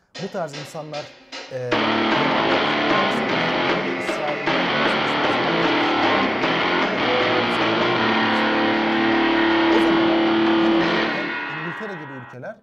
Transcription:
0.15 closed hi-hat
0.53 closed hi-hat
0.93 closed hi-hat
1.32 closed hi-hat
1.71 picked electric bass D1, distorted electric guitar D2 A2 D3, kick, snare, ride
1.91 ride
2.11 picked electric bass F1, distorted electric guitar F2 C3 F3, snare, ride
2.31 picked electric bass A1, distorted electric guitar A2, kick, ride
2.35 distorted electric guitar E3 A3
2.50 picked electric bass D1, distorted electric guitar D2 A2 D3, snare, ride
2.70 ride
2.89 picked electric bass C2, distorted electric guitar C3 G3 C4, snare, ride
3.09 picked electric bass D1, distorted electric guitar D2 A2, ride
3.29 picked electric bass E1, distorted electric guitar E2 B2, kick, snare, ride
3.33 distorted electric guitar E3
3.49 picked electric bass F1, distorted electric guitar F2 C3, kick, ride
3.54 distorted electric guitar F3
3.68 snare, ride
3.88 ride
4.08 kick, snare, ride
4.27 muted distorted electric guitar stroke, muted picked electric bass stroke, ride
4.46 distorted electric guitar F2 C3, snare, ride
4.51 picked electric bass F1, distorted electric guitar F3
4.65 picked electric bass D2, distorted electric guitar D3 A3, kick, ride
4.70 distorted electric guitar D4
4.84 picked electric bass D1, distorted electric guitar D2 A2 D3, kick, snare, ride
5.04 ride
5.23 distorted electric guitar F2 C3, snare, ride
5.28 picked electric bass F1, distorted electric guitar F3
5.44 picked electric bass A1, distorted electric guitar A2 E3 A3, kick, ride
5.62 picked electric bass D1, distorted electric guitar D2 A2 D3, snare, ride
5.83 ride
6.02 picked electric bass C2, distorted electric guitar C3 G3, snare, ride
6.06 distorted electric guitar C4
6.22 picked electric bass D1, distorted electric guitar D2 A2, ride
6.42 picked electric bass E1, distorted electric guitar E2 B2 E3, kick, snare, ride
6.60 picked electric bass F1, distorted electric guitar F2 C3 F3, kick, ride
6.81 snare, ride
6.97 picked electric bass E1, distorted electric guitar E2 B2 E3, kick, ride
7.20 snare
7.38 picked electric bass A#1, distorted electric guitar A#2 F3 A#3, kick
7.57 picked electric bass A1, distorted electric guitar A2 E3 A3, snare
7.76 distorted electric guitar A#2 F3 A#3
7.80 picked electric bass A#1, snare
7.95 picked electric bass D1, distorted electric guitar D2 A2, kick, crash
8.00 distorted electric guitar D3
8.16 kick, crash
8.36 crash
8.54 kick, crash
8.74 crash
8.92 kick, crash
9.12 crash
9.31 kick, crash
9.50 crash
9.71 snare
9.90 high tom
10.07 high tom
10.27 mid tom
10.47 mid tom
10.65 floor tom
10.80 picked electric bass D1, distorted electric guitar D2 A2, kick, snare, crash
10.86 distorted electric guitar D3

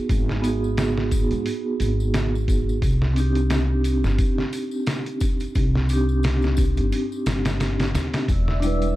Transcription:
Already playing: vibraphone B3 D#4 F#4 G#4
0.09 upright bass G#1, kick, open hi-hat, tambourine
0.29 snare
0.42 vibraphone B3 D#4, open hi-hat, tambourine
0.46 vibraphone F#4 G#4
0.64 tambourine
0.77 snare, open hi-hat, tambourine
0.97 snare
1.11 kick, open hi-hat, tambourine
1.31 upright bass G#2, closed hi-hat, tambourine
1.46 open hi-hat, tambourine
1.80 upright bass G#1, open hi-hat, tambourine
2.00 tambourine
2.14 snare, open hi-hat, tambourine
2.35 tambourine
2.48 kick, open hi-hat, tambourine
2.69 tambourine
2.82 upright bass C2, kick, open hi-hat, tambourine
3.02 snare
3.13 vibraphone C4 D4, open hi-hat
3.18 vibraphone D#4 G4, tambourine
3.35 closed hi-hat, tambourine
3.50 snare, open hi-hat, tambourine
3.84 open hi-hat, tambourine
4.04 upright bass G1, snare, tambourine
4.18 kick, open hi-hat, tambourine
4.38 snare
4.53 open hi-hat, tambourine
4.71 tambourine
4.86 snare, open hi-hat, tambourine
5.06 closed hi-hat, tambourine
5.20 kick, open hi-hat, tambourine
5.40 closed hi-hat, tambourine
5.55 upright bass C2, kick, open hi-hat, tambourine
5.75 snare
5.87 vibraphone C4 D4, open hi-hat, tambourine
5.92 vibraphone D#4 G4
6.09 tambourine
6.23 snare, open hi-hat, tambourine
6.42 snare, tambourine
6.57 kick, open hi-hat, tambourine
6.77 upright bass G1, closed hi-hat, tambourine
6.92 open hi-hat, tambourine
7.12 tambourine
7.26 upright bass G1, snare, open hi-hat, tambourine
7.45 snare, open hi-hat, tambourine
7.60 snare, open hi-hat, tambourine
7.80 snare, open hi-hat, tambourine
7.94 upright bass D#2, snare, open hi-hat, tambourine
8.14 snare, open hi-hat, tambourine
8.28 upright bass E1, analog synth pad D5 E5 E6, kick, open hi-hat, tambourine
8.48 snare
8.60 vibraphone D4 E4, open hi-hat, tambourine
8.64 vibraphone G3 B4
8.82 closed hi-hat, tambourine

